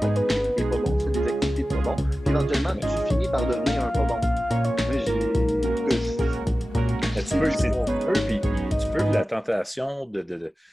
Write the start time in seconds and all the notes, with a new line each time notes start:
Already playing: G#3 D#4 F#4 B4 D#5
0.02 G#2 G#3 B3 D#4 G#4 B5, closed hi-hat
0.16 B4, closed hi-hat
0.30 G#1 D#6, snare, clap, closed hi-hat
0.44 closed hi-hat
0.58 B1 G#3 B3 D#4 G#4 G#6, closed hi-hat
0.72 closed hi-hat
0.86 C#2 C#3 F3 C#4 F4 G#4, kick, closed hi-hat
1.00 closed hi-hat
1.14 G#3 C#4 F4 G#4, closed hi-hat
1.28 closed hi-hat
1.42 C#2 C#4, snare, closed hi-hat
1.56 closed hi-hat
1.70 C#2 G#3 C#4 F4 G#4, kick, closed hi-hat
1.84 closed hi-hat
1.98 C#2, kick, closed hi-hat
2.12 closed hi-hat
2.26 C#3 G#3 C#4 F4 G#4 G#5, kick, closed hi-hat
2.40 closed hi-hat
2.54 C#2 C#6, snare, clap, closed hi-hat
2.69 closed hi-hat
2.82 G#1 G#3 C#4 F4 G#4 D#5 G#6, closed hi-hat
2.97 closed hi-hat
3.10 A#1 F3 A#3 C#5, kick, closed hi-hat
3.24 closed hi-hat
3.38 A#3 C#4 F4 A#4 D#5, closed hi-hat
3.53 closed hi-hat
3.66 A#1 C#4 F5, snare, closed hi-hat
3.81 closed hi-hat
3.94 A#1 A#3 C#4 F4 A#4, kick, closed hi-hat
4.09 closed hi-hat
4.22 A#1 F5, kick, closed hi-hat
4.37 closed hi-hat
4.50 A#2 A#3 C#4 F4 C#5 A#5, closed hi-hat
4.64 C#5, closed hi-hat
4.78 A#1 C#6, snare, clap, closed hi-hat
4.93 closed hi-hat
5.06 G#1 A#3 C#4 F4 A#4 A#6, closed hi-hat
5.21 closed hi-hat
5.35 A#1 F#3 G#3 A#3 F#4, kick, closed hi-hat
5.49 closed hi-hat
5.63 A#3 C#4 F#4 A#4, closed hi-hat
5.77 closed hi-hat
5.91 A#1 C#4, snare, closed hi-hat
6.05 closed hi-hat
6.19 A#1 A#3 C#4 F#4 G#4 A#4, kick, closed hi-hat
6.33 closed hi-hat
6.47 A#1, kick, closed hi-hat
6.61 closed hi-hat
6.75 A#2 A#3 C#4 F#4 A#4 A#5, kick, closed hi-hat
6.89 closed hi-hat
7.03 A#1 C#6, snare, clap, closed hi-hat
7.17 closed hi-hat
7.31 F#1 A#3 C#4 F#4 A#4 D#5 G#6, closed hi-hat
7.45 closed hi-hat
7.59 G#1 F#3 D#4 F#4 B4, kick, closed hi-hat
7.73 closed hi-hat
7.87 B3 D#4 G#4 B4 C#5, closed hi-hat
8.01 closed hi-hat
8.15 G#1 D#4, snare, closed hi-hat
8.29 closed hi-hat
8.43 G#1 B3 D#4 G#4 C#5, kick, closed hi-hat
8.57 closed hi-hat
8.71 G#1 D#5, kick, closed hi-hat
8.85 closed hi-hat
8.99 G#2 B3 D#4 G#4 B4 B5, closed hi-hat
9.13 closed hi-hat